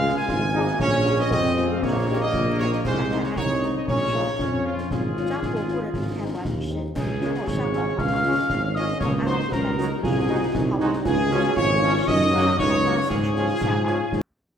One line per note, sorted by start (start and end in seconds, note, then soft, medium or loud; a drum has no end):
0.00 0.20 C#2 loud
0.00 0.24 G#3 loud
0.00 0.12 G#3 medium
0.00 0.12 F4 medium
0.00 0.12 G#4 medium
0.00 0.13 F5 loud
0.17 0.81 G#5 loud
0.28 0.71 G#1 loud
0.28 0.40 F4 medium
0.28 concert bass drum medium
0.28 snare medium
0.53 0.63 G#3 medium
0.53 0.65 D#4 medium
0.53 0.63 F4 medium
0.53 0.63 G#4 medium
0.67 snare medium
0.79 1.23 A#1 loud
0.79 1.27 C#4 loud
0.79 1.16 C#5 loud
0.79 concert bass drum medium
0.79 snare medium
1.05 1.15 A#3 medium
1.05 1.15 F4 medium
1.05 1.15 G#4 medium
1.05 snare medium
1.18 1.31 D#5 loud
1.18 snare medium
1.31 1.74 F2 loud
1.31 1.79 C4 medium
1.31 1.68 D#5 loud
1.31 concert bass drum medium
1.31 snare medium
1.44 snare medium
1.57 1.66 A#3 medium
1.57 1.66 F4 medium
1.57 1.66 G#4 medium
1.57 snare medium
1.71 1.83 F5 medium
1.82 2.25 A#1 loud
1.82 2.85 A#3 loud
1.82 2.21 C#5 loud
1.82 concert bass drum medium
1.82 snare medium
2.08 2.17 A#3 medium
2.08 2.18 D#4 medium
2.08 2.17 G4 medium
2.21 2.57 D#5 loud
2.34 2.77 A#1 loud
2.34 concert bass drum medium
2.34 snare medium
2.60 2.69 A#3 medium
2.60 2.69 D#4 medium
2.60 2.69 G4 medium
2.60 2.72 C#5 loud
2.72 2.78 D#5 loud
2.72 snare medium
2.85 3.28 C2 medium
2.85 3.33 G#3 medium
2.85 3.21 C5 loud
2.85 concert bass drum medium
2.85 snare medium
2.85 crash soft
3.11 3.21 G#3 medium
3.11 3.21 D#4 medium
3.11 snare medium
3.24 3.31 C#5 loud
3.24 snare medium
3.36 3.80 C2 medium
3.36 3.84 D#4 medium
3.36 3.72 C#5 loud
3.36 concert bass drum medium
3.36 snare medium
3.49 snare medium
3.62 3.72 G#3 medium
3.62 3.72 D#4 medium
3.62 snare medium
3.76 3.88 D#5 medium
3.88 4.31 A#1 medium
3.88 4.12 C#4 medium
3.88 4.61 C#5 loud
3.88 concert bass drum medium
3.88 snare medium
4.14 4.23 F3 medium
4.14 4.23 C#4 medium
4.14 4.26 D#4 medium
4.14 4.23 F4 medium
4.39 4.82 F2 medium
4.39 4.87 C#4 medium
4.39 concert bass drum medium
4.39 snare medium
4.65 4.75 F3 medium
4.65 4.75 C#4 medium
4.65 4.89 F4 medium
4.65 4.75 F4 medium
4.78 snare medium
4.91 5.34 G#1 medium
4.91 6.66 F4 medium
4.91 6.66 G#4 medium
4.91 concert bass drum medium
4.91 snare medium
5.17 5.26 G#3 medium
5.17 5.26 C#4 medium
5.17 5.26 F4 medium
5.17 snare soft
5.30 snare medium
5.42 5.85 G#1 medium
5.42 concert bass drum medium
5.42 snare medium
5.55 snare medium
5.68 5.77 G#3 medium
5.68 5.78 C#4 medium
5.68 5.78 F4 medium
5.68 snare soft
5.94 6.32 G#1 medium
5.94 concert bass drum medium
5.94 snare medium
6.20 6.29 G#3 medium
6.20 6.29 C4 medium
6.20 6.29 D#4 medium
6.45 6.88 D#2 medium
6.45 concert bass drum medium
6.45 snare medium
6.70 6.80 G#3 medium
6.70 6.80 C4 medium
6.70 6.80 D#4 medium
6.96 7.39 C#2 medium
6.96 7.20 C#4 medium
6.96 7.44 G#4 loud
6.96 7.49 G#5 medium
6.96 concert bass drum medium
6.96 snare medium
6.96 crash medium
7.21 7.30 G#3 medium
7.21 7.31 G#3 medium
7.21 7.31 C#4 medium
7.21 7.31 F4 medium
7.21 7.49 F4 medium
7.21 snare medium
7.34 snare medium
7.47 7.90 G#1 medium
7.47 8.00 G#4 medium
7.47 7.99 C#5 loud
7.47 7.97 C#6 medium
7.47 concert bass drum medium
7.47 snare medium
7.73 7.82 G#3 medium
7.73 7.82 C#4 medium
7.73 7.82 F4 medium
7.73 snare medium
7.98 8.41 C#2 medium
7.98 8.26 F4 medium
7.98 8.76 F5 loud
7.98 8.76 F6 loud
7.98 concert bass drum medium
7.98 snare medium
8.24 8.34 G#3 medium
8.24 8.33 G#3 medium
8.24 9.03 C#4 medium
8.24 8.33 C#4 medium
8.24 8.34 C#4 medium
8.24 8.34 F4 medium
8.50 8.93 G#1 medium
8.50 concert bass drum medium
8.50 snare medium
8.75 8.85 G#3 medium
8.75 8.84 G#3 medium
8.75 8.85 C#4 medium
8.75 8.84 C#4 medium
8.75 8.85 F4 medium
8.75 8.99 D#5 loud
8.75 9.01 D#6 medium
8.75 snare medium
8.88 snare medium
9.00 9.44 C#2 medium
9.00 9.51 A#3 medium
9.00 9.12 C#5 loud
9.00 9.07 C#6 medium
9.00 concert bass drum medium
9.00 snare medium
9.00 crash soft
9.26 9.36 F#3 medium
9.26 9.36 D#4 medium
9.26 9.36 F#4 medium
9.26 9.50 C5 loud
9.26 9.50 C6 medium
9.26 snare medium
9.40 snare medium
9.52 9.95 C#2 medium
9.52 9.64 C#4 medium
9.52 10.03 A#4 loud
9.52 9.99 A#5 medium
9.52 concert bass drum medium
9.52 snare medium
9.77 9.86 F#3 medium
9.77 9.87 F#3 medium
9.77 9.87 D#4 medium
9.77 9.89 D#4 medium
9.77 9.87 F#4 medium
9.77 snare medium
10.02 10.46 C2 loud
10.02 10.56 F4 loud
10.02 10.76 G#4 loud
10.02 10.76 G#5 loud
10.02 concert bass drum medium
10.02 snare medium
10.28 10.37 F#3 medium
10.28 10.38 G#3 medium
10.28 10.38 D#4 medium
10.28 10.39 F#4 medium
10.54 10.97 C2 loud
10.54 11.05 D#4 medium
10.54 concert bass drum medium
10.54 snare medium
10.80 10.89 F#3 medium
10.80 10.89 G#3 medium
10.80 10.89 D#4 medium
10.80 10.89 F#4 medium
10.80 snare medium
10.93 snare medium
11.05 11.48 C#2 loud
11.05 11.33 F4 loud
11.05 11.53 G#4 loud
11.05 11.53 G#5 loud
11.05 concert bass drum medium
11.05 snare medium
11.05 crash soft
11.31 11.40 F3 medium
11.31 11.40 G#3 medium
11.31 11.40 C#4 medium
11.31 11.40 F4 medium
11.31 11.56 F#4 loud
11.31 snare medium
11.44 snare medium
11.56 11.99 G#1 loud
11.56 12.09 F4 loud
11.56 12.04 C#5 loud
11.56 12.09 C#6 loud
11.56 concert bass drum medium
11.56 snare medium
11.82 11.91 F3 medium
11.82 11.92 G#3 medium
11.82 11.91 C#4 medium
11.82 11.92 C#4 medium
11.82 11.91 F4 medium
11.82 snare medium
12.07 12.50 F#2 loud
12.07 12.32 D#4 loud
12.07 12.55 D#5 loud
12.07 12.61 D#6 loud
12.07 concert bass drum medium
12.07 snare medium
12.33 12.43 F#3 loud
12.33 12.43 A#3 medium
12.33 12.42 A#3 medium
12.33 12.57 C#4 medium
12.33 12.43 C#4 medium
12.33 12.43 F#4 medium
12.59 13.02 C#2 loud
12.59 12.83 D#4 medium
12.59 13.07 C#5 loud
12.59 13.09 C#6 loud
12.59 concert bass drum medium
12.59 snare medium
12.84 12.94 F#3 medium
12.84 12.94 A#3 medium
12.84 13.10 C#4 medium
12.84 12.94 C#4 medium
12.84 12.94 F#4 medium
12.84 snare medium
12.97 snare medium
13.09 13.53 G#2 medium
13.09 14.22 F4 loud
13.09 14.22 G#4 loud
13.09 14.22 G#5 loud
13.09 concert bass drum medium
13.09 snare medium
13.09 crash soft
13.36 13.45 F3 medium
13.36 13.45 G#3 medium
13.36 13.45 C#4 medium
13.36 13.45 F4 medium
13.36 snare medium
13.49 snare medium
13.61 13.99 G#2 medium
13.61 concert bass drum medium
13.61 snare medium
13.86 13.96 F3 medium
13.86 13.97 G#3 medium
13.86 13.96 C#4 medium
13.86 13.97 C#4 medium
13.86 13.97 F4 medium
13.86 snare medium
14.12 14.22 G#2 medium
14.12 concert bass drum medium
14.12 snare medium